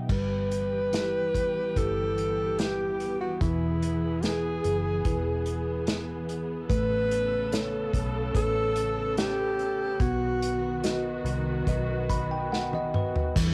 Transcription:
0.00 0.10 B2 soft
0.00 0.10 F#3 soft
0.00 0.11 B3 soft
0.00 0.11 D#4 soft
0.00 0.10 D#5 soft
0.00 0.10 E5 soft
0.00 0.10 F#5 soft
0.00 0.11 G5 soft
0.09 1.35 G1 medium
0.09 6.66 E3 medium
0.09 3.37 G3 medium
0.09 13.32 B3 soft
0.09 3.38 G4 medium
0.09 1.79 B4 medium
0.09 kick medium
0.09 crash medium
0.52 closed hi-hat medium
0.93 1.74 E4 soft
0.93 1.74 G4 soft
0.93 1.74 B4 soft
0.93 snare medium
0.93 closed hi-hat medium
1.34 1.73 A1 medium
1.34 kick medium
1.34 closed hi-hat medium
1.76 3.37 G1 medium
1.76 2.57 E4 soft
1.76 2.57 G4 soft
1.76 2.61 A4 medium
1.76 2.57 B4 soft
1.76 kick medium
1.76 closed hi-hat medium
2.18 closed hi-hat medium
2.59 3.20 G4 medium
2.59 snare medium
2.59 closed hi-hat medium
3.00 closed hi-hat soft
3.21 3.40 F#4 medium
3.41 4.60 E1 medium
3.41 6.66 E3 medium
3.41 4.24 E4 medium
3.41 6.66 G#4 medium
3.41 kick medium
3.41 closed hi-hat medium
3.82 closed hi-hat medium
4.23 5.03 E4 soft
4.23 5.88 G#4 medium
4.23 5.04 G#4 soft
4.23 5.04 B4 soft
4.23 snare medium
4.23 closed hi-hat medium
4.64 5.03 F#1 medium
4.64 closed hi-hat medium
5.05 6.66 E1 medium
5.05 5.85 E4 soft
5.05 5.86 G#4 soft
5.05 5.86 B4 soft
5.05 kick medium
5.05 closed hi-hat medium
5.46 closed hi-hat medium
5.87 snare medium
5.87 closed hi-hat medium
6.29 closed hi-hat soft
6.69 7.89 A1 medium
6.69 9.97 C#3 medium
6.69 9.95 A3 medium
6.69 9.97 A4 medium
6.69 7.89 B4 loud
6.69 kick medium
6.69 closed hi-hat medium
7.11 closed hi-hat medium
7.52 8.32 A4 soft
7.52 8.32 B4 soft
7.52 8.32 C#5 medium
7.52 snare medium
7.52 closed hi-hat medium
7.93 8.32 B1 medium
7.93 kick medium
7.93 closed hi-hat medium
8.34 9.96 A1 medium
8.34 9.14 A4 soft
8.34 9.14 A4 loud
8.34 9.14 B4 soft
8.34 9.15 C#5 soft
8.34 kick medium
8.34 closed hi-hat medium
8.76 closed hi-hat medium
9.17 10.03 G4 medium
9.17 snare medium
9.17 closed hi-hat medium
9.59 closed hi-hat soft
9.99 11.20 B1 medium
9.99 13.32 D#3 medium
9.99 13.32 B3 medium
9.99 13.32 F#4 medium
9.99 11.25 F#4 medium
9.99 kick medium
9.99 closed hi-hat medium
10.42 closed hi-hat medium
10.83 11.64 F#4 soft
10.83 11.64 B4 soft
10.83 11.65 D#5 medium
10.83 snare medium
10.83 closed hi-hat medium
11.24 11.63 C2 medium
11.24 closed hi-hat medium
11.67 13.32 B1 medium
11.67 12.49 F#4 soft
11.67 12.49 B4 soft
11.67 12.50 D#5 medium
11.67 kick medium
11.67 closed hi-hat medium
12.09 12.29 B5 medium
12.09 kick medium
12.09 closed hi-hat medium
12.31 12.50 G5 medium
12.52 12.71 F#5 medium
12.52 snare soft
12.73 12.93 D#5 medium
12.73 high tom soft
12.94 13.34 B4 medium
12.94 mid tom medium
13.16 floor tom medium
13.36 13.53 E2 medium
13.36 13.53 D3 medium
13.36 13.53 E3 medium
13.36 13.53 G3 medium
13.36 13.53 E4 medium
13.36 kick loud
13.36 crash medium
13.36 tambourine soft
13.36 downlifter medium

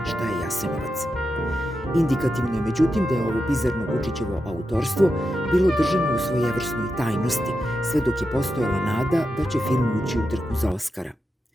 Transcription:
0.00 0.45 F4 loud
0.05 0.26 A2 medium
0.05 0.59 F3 medium
0.05 0.59 A#3 soft
0.05 0.59 D#4 medium
0.05 0.59 A4 medium
0.05 0.60 D5 medium
0.29 muted upright bass stroke soft
0.41 0.76 G2 medium
0.41 0.80 G4 medium
0.64 0.76 D#3 medium
0.64 0.76 A3 medium
0.64 0.76 D4 medium
0.64 0.76 G4 medium
0.64 0.76 C5 medium
0.78 1.12 F2 medium
0.78 1.14 C5 medium
1.13 1.48 D2 medium
1.13 1.47 A#4 medium
1.36 1.48 C3 medium
1.36 1.48 F3 medium
1.36 1.48 A#3 medium
1.36 1.48 D#4 soft
1.36 1.48 A4 medium
1.48 1.83 C2 medium
1.48 1.71 A#4 medium
1.73 1.85 A4 medium
1.83 2.19 B1 medium
1.83 2.39 D3 medium
1.83 2.39 G3 medium
1.83 2.39 C4 medium
1.83 2.39 F4 medium
1.83 2.11 G4 medium
1.83 2.40 A#4 medium
2.10 2.47 F4 medium
2.20 2.55 A#1 medium
2.45 2.94 G4 medium
2.55 2.69 C2 medium
2.69 2.80 A#1 soft
2.78 2.91 G1 medium
2.78 2.91 C3 medium
2.78 2.91 F3 medium
2.78 2.91 A#3 medium
2.78 2.91 D#4 medium
2.78 2.91 A4 medium
2.92 3.27 D#2 medium
2.92 3.31 C5 medium
3.15 3.27 C3 medium
3.15 3.27 F3 medium
3.15 3.27 A#3 medium
3.15 3.28 D#4 medium
3.15 3.28 A4 medium
3.28 3.63 D2 medium
3.28 3.65 A#4 medium
3.64 4.00 C2 medium
3.64 3.86 A#4 medium
3.87 3.99 D#3 medium
3.87 3.99 A3 medium
3.87 3.99 D4 medium
3.87 4.00 G4 medium
3.87 4.05 A4 medium
3.87 4.00 C5 medium
4.00 4.35 D2 medium
4.00 4.25 G4 medium
4.37 4.72 A2 medium
4.73 5.08 G2 medium
4.73 4.95 G4 medium
4.96 5.43 D3 medium
4.96 5.43 G3 medium
4.96 5.43 C4 medium
4.96 5.43 F4 medium
4.96 5.12 A#4 medium
4.96 5.43 A#4 medium
5.09 5.44 F2 medium
5.09 5.35 C5 medium
5.34 5.46 A#4 medium
5.45 5.80 D2 medium
5.45 5.57 A#4 medium
5.68 6.36 D5 loud
5.81 6.16 C2 medium
5.81 6.81 D3 medium
5.81 6.82 G3 medium
5.81 6.82 C4 medium
5.81 6.82 F4 medium
5.81 6.82 A#4 medium
6.17 6.38 A#1 medium
6.41 6.87 F4 medium
6.41 muted upright bass stroke soft
6.54 6.89 A1 medium
6.90 7.25 G1 medium
6.90 7.25 G4 medium
7.12 7.59 C3 medium
7.12 7.59 F3 medium
7.12 7.59 A#3 medium
7.12 7.59 D#4 medium
7.12 7.60 A4 medium
7.26 7.61 A1 medium
7.26 7.65 C5 medium
7.61 7.96 A#1 medium
7.61 7.94 A#4 medium
7.95 8.33 C2 medium
7.95 8.00 A4 medium
7.99 8.25 A#4 medium
8.24 8.38 A4 medium
8.34 8.56 F2 medium
8.34 8.54 D#3 medium
8.34 8.55 G#3 soft
8.34 8.55 C#4 medium
8.34 8.55 F#4 soft
8.34 8.58 G4 medium
8.34 8.55 B4 medium
8.56 8.88 D3 medium
8.56 8.88 G3 soft
8.56 8.89 C4 soft
8.56 8.89 F4 medium
8.56 8.89 A#4 medium
8.56 muted upright bass stroke soft
8.61 9.11 F4 loud
8.70 9.05 G2 medium
9.06 9.41 C3 medium
9.10 9.48 G4 medium
9.42 9.77 G2 medium
9.46 9.83 C5 medium
9.65 9.99 D3 medium
9.65 9.99 G3 medium
9.65 9.99 C4 medium
9.65 9.99 F4 soft
9.65 9.99 A#4 medium
9.79 10.00 A#2 medium
9.79 10.16 A#4 medium
10.00 10.13 C3 medium
10.00 10.14 F3 medium
10.00 10.14 A#3 medium
10.00 10.14 D#4 medium
10.00 10.14 A4 medium
10.00 muted upright bass stroke soft
10.14 10.49 D#2 medium
10.14 10.26 A#4 medium
10.39 10.52 A4 medium
10.51 10.72 D2 medium
10.51 10.72 G4 medium

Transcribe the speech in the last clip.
šta je Jasenovac. Indikativno je međutim da je ovo bizarno Vučićevo autorstvo bilo držano u svojevrsnoj tajnosti, sve dok je postojala nada da će film ući u trku za Oskara–